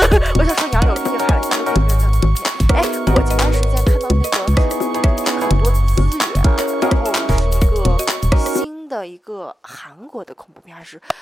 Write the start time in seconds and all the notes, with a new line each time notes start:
Already playing: D#1 C#6
0.02 closed hi-hat, shaker
0.12 F#4 D#5, kick, shaker
0.26 closed hi-hat, shaker
0.35 D#1, closed hi-hat, high bongo
0.49 D#5 F#5, closed hi-hat, shaker
0.58 clap, shaker
0.72 D#1, closed hi-hat, shaker
0.82 C#4 D#4 F#4 A#4 D#5 F#5, kick, closed hi-hat
0.96 cross-stick, closed hi-hat, shaker
1.05 high bongo, shaker
1.19 C#4 D#4 F#4 A#4, closed hi-hat, shaker
1.29 D#5 G#5, kick, cross-stick, closed hi-hat
1.43 closed hi-hat, shaker
1.52 clap, shaker
1.66 C#4 D#4 F#4 A#4, closed hi-hat, shaker
1.76 G#1, closed hi-hat, high bongo
1.89 closed hi-hat, shaker
1.99 shaker
2.13 closed hi-hat, shaker
2.22 G#1, closed hi-hat, high bongo
2.36 closed hi-hat, shaker
2.46 clap, shaker
2.60 G#1, kick, closed hi-hat, shaker
2.69 B3 D#4 F#4 A#4, kick, cross-stick, closed hi-hat
2.83 G#4 E5, cross-stick, clap, closed hi-hat, shaker
2.93 shaker
3.07 G#1 B3 D#4 F#4 A#4 D#5 F#5, closed hi-hat, high bongo, shaker
3.16 G#1, kick, cross-stick, closed hi-hat, high bongo
3.30 B4 D#5, closed hi-hat, shaker
3.40 clap, shaker
3.53 A#4 C#5, closed hi-hat, shaker
3.63 closed hi-hat
3.77 closed hi-hat, shaker
3.86 G#4 B4 C#6, kick, shaker
4.01 closed hi-hat, shaker
4.10 C#2, closed hi-hat, high bongo
4.24 B4 D#5, closed hi-hat, shaker
4.33 clap, shaker
4.47 C#2, closed hi-hat, shaker
4.57 B3 D#4 E4 G#4 B4 D#5, kick, cross-stick, closed hi-hat
4.71 cross-stick, closed hi-hat, shaker
4.80 high bongo, shaker
4.94 B3 D#4 E4 G#4, closed hi-hat, shaker
5.04 C#5 E5, kick, cross-stick, closed hi-hat
5.18 closed hi-hat, shaker
5.26 clap, shaker
5.41 B3 D#4 E4 G#4, closed hi-hat, shaker
5.51 F#1, closed hi-hat, high bongo
5.65 closed hi-hat, shaker
5.74 shaker
5.88 closed hi-hat, shaker
5.97 F#1, closed hi-hat, high bongo
6.12 closed hi-hat, shaker
6.21 clap, shaker
6.35 F#1, closed hi-hat, shaker
6.44 C#4 E4 G#4 A#4, kick, closed hi-hat
6.58 A#4 C#5, cross-stick, clap, closed hi-hat, shaker
6.68 shaker
6.82 C#4 E4 F#4 G#4 A#4 D#5, closed hi-hat, high bongo, shaker
6.91 kick, cross-stick, closed hi-hat, high bongo
7.05 C#5 E5, closed hi-hat, shaker
7.15 clap, shaker
7.29 D#1 C#4 E4 G#4 A#4 C#5, kick, closed hi-hat, shaker
7.38 closed hi-hat
7.52 closed hi-hat, shaker
7.61 A#4 C#5, kick, shaker
7.76 closed hi-hat, shaker
7.85 D#1, closed hi-hat, high bongo
7.99 F#4 D#5, closed hi-hat, shaker
8.08 clap, shaker
8.22 D#1, closed hi-hat, shaker
8.32 C#4 D#4 F#4 A#4 D#5, kick, cross-stick, closed hi-hat
8.46 cross-stick, closed hi-hat, shaker
8.55 high bongo, shaker